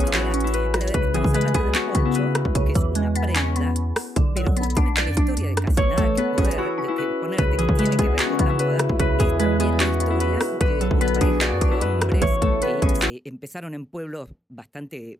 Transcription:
Already playing: A1 E3 A3 B3 C#4 E4 F#4 G#4 B4 C#5
0.00 closed hi-hat
0.07 closed hi-hat
0.14 E4 F#4, clap, closed hi-hat
0.34 C#4, closed hi-hat
0.40 E4, closed hi-hat
0.47 closed hi-hat
0.54 B4, closed hi-hat
0.74 cross-stick, closed hi-hat
0.81 closed hi-hat
0.87 closed hi-hat
0.94 C#2 C#3 B4, kick, closed hi-hat
1.14 B1 E3 G#4, closed hi-hat
1.24 C#3, kick
1.34 G#3 B4, closed hi-hat
1.41 closed hi-hat
1.48 closed hi-hat
1.54 C#2 B3 G#4, kick, closed hi-hat
1.75 C#4 F#4, clap, closed hi-hat
1.95 C#3 B3, kick, closed hi-hat
2.05 E4
2.15 B4, closed hi-hat
2.35 cross-stick, closed hi-hat
2.45 C#2, kick
2.55 C#2 C#3, kick, closed hi-hat
2.75 E2 E3, kick, closed hi-hat
2.95 G#3, closed hi-hat
3.15 B3, closed hi-hat
3.36 C#4, clap, closed hi-hat
3.56 B3, closed hi-hat
3.76 closed hi-hat
3.96 cross-stick, open hi-hat
4.16 B1 D3, kick, closed hi-hat
4.36 F#3, closed hi-hat
4.47 B1, kick
4.57 B3, closed hi-hat
4.63 closed hi-hat
4.70 closed hi-hat
4.77 B1 D4, kick, closed hi-hat
4.97 D5, clap, closed hi-hat
5.07 F#2
5.17 B1 D4, kick, closed hi-hat
5.37 F#2, closed hi-hat
5.57 cross-stick, closed hi-hat
5.67 B1, kick
5.77 A1 E3 C#5, kick, closed hi-hat
5.97 A1 A3 A4, kick, closed hi-hat
6.17 B3 B4, closed hi-hat
6.37 A1 C#4 G#4, kick, closed hi-hat
6.45 closed hi-hat
6.51 closed hi-hat
6.58 E4 F#4
6.78 C#4
6.88 E4
6.98 B4
7.38 C#2 C#3 G#3 B3 E4 B4, kick, closed hi-hat
7.58 B1 E3 G#4, closed hi-hat
7.69 C#3, kick
7.79 G#3 B4, closed hi-hat
7.85 closed hi-hat
7.92 closed hi-hat
7.99 C#2 B3 G#4, kick, closed hi-hat
8.19 C#4 F#4, clap, closed hi-hat
8.39 C#3 B3, kick, closed hi-hat
8.49 E4
8.59 B4, closed hi-hat
8.79 cross-stick, closed hi-hat
8.89 C#2, kick
8.99 C#2 C#3 B4, kick, closed hi-hat
9.19 E2 E3 G#4, kick, closed hi-hat
9.39 G#3 B4, closed hi-hat
9.60 B3 G#4, closed hi-hat
9.80 C#4 F#4, clap, closed hi-hat
10.00 B3, closed hi-hat
10.10 E4
10.20 B4, closed hi-hat
10.41 cross-stick, open hi-hat
10.61 B1 D3 F#3 F#4 B4, kick, closed hi-hat
10.81 F#3 A4, closed hi-hat
10.91 B1, kick
11.01 B3 B4, closed hi-hat
11.08 closed hi-hat
11.14 closed hi-hat
11.21 B1 D4 G#4, kick, closed hi-hat
11.41 F#4 D5, clap, closed hi-hat
11.51 F#2
11.61 B1 D4, kick, closed hi-hat
11.71 E4
11.81 F#2 B4, closed hi-hat
12.01 cross-stick, closed hi-hat
12.12 B1, kick
12.22 A1 C#3 E3 A3 E4 C#5, kick, closed hi-hat
12.42 A1 A3 A4, kick, closed hi-hat
12.62 B3 B4, closed hi-hat
12.82 A1 C#4 G#4, kick, closed hi-hat
12.89 closed hi-hat
12.95 closed hi-hat
13.02 E4 F#4, clap, closed hi-hat

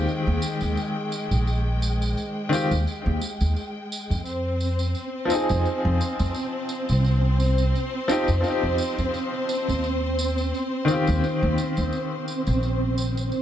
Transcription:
Already playing: D#3 G#3 C4 F4 G4 G5
0.09 tambourine
0.27 D#2
0.42 tambourine
0.61 D#2, tambourine
0.77 tambourine
1.12 tambourine
1.31 A#1, tambourine
1.47 tambourine
1.82 tambourine
2.02 tambourine
2.17 tambourine
2.49 D#3 C4 F4, tambourine
2.54 G4
2.71 D#2, tambourine
2.87 tambourine
3.06 D#2
3.22 tambourine
3.40 D#2, tambourine
3.56 tambourine
3.92 tambourine
4.10 F2, tambourine
4.25 C4 C5, tambourine
4.61 tambourine
4.79 tambourine
4.95 tambourine
5.25 F3 C4
5.30 D#4, tambourine
5.35 G#4
5.49 F2, tambourine
5.65 tambourine
5.85 F2
6.01 tambourine
6.19 F2, tambourine
6.34 tambourine
6.69 tambourine
6.89 C2, tambourine
7.04 tambourine
7.40 tambourine
7.58 tambourine
7.75 tambourine
8.08 F3 C4 D#4 G4, tambourine
8.28 F2, tambourine
8.41 F3 C4, tambourine
8.47 D#4 G4
8.63 F2
8.78 tambourine
8.98 F2, tambourine
9.14 tambourine
9.49 tambourine
9.68 D#2, tambourine
9.84 tambourine
10.19 tambourine
10.38 tambourine
10.54 tambourine
10.85 D#3 C4, tambourine
10.91 F4 G4
11.07 D#2, tambourine
11.24 tambourine
11.43 D#2
11.58 tambourine
11.77 D#2, tambourine
11.93 tambourine
12.28 tambourine
12.47 A#1, tambourine
12.63 tambourine
12.98 tambourine
13.17 tambourine
13.32 tambourine

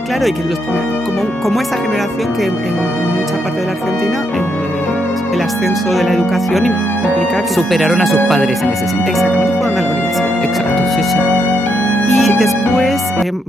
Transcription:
Already playing: D2 F3 A#3 G#4 A#4 F5
0.15 D#2 D#3 D#5
0.67 A#3 F#4 A#4
1.19 C#3 C#5
1.71 A#3 F#4 A#4
2.24 A#2 D#3 D#5
2.77 A#3 F#4 A#4
3.81 D#3 A#3 F#4 A#4 D#5
4.33 F#2 C#3 C#5
4.86 A#3 C#4 A#4
5.40 G#3 G#5
5.93 F#3 A#3 C#4 A#4 F#5
6.48 F2 G#3 G#5
7.03 A#3 B3 C#4 C#5 A#5
7.51 A#5
7.57 G#3 G#5
8.09 B3 C#4 C#5
8.61 F#2 F#3 F#5
9.13 A#3 C#4 C#5
9.63 F3 F5
10.15 A#3 C#4 C#5
10.66 C#2 F#3 F#5
11.17 A#3 C#4 C#5
11.66 G#3 G#5
12.16 A#3 C#4 C#5
12.66 F#2 F#3 F#5
13.16 A#3 E4 C#5

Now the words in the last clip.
Claro, y que los primeros, como, como esa generación que en mucha parte de la Argentina eh, el ascenso de la educación im- implica que Superaron a sus padres en ese sentido. exactamente fueron a la universidad. Exacto, para- sí, sí. Y después eh,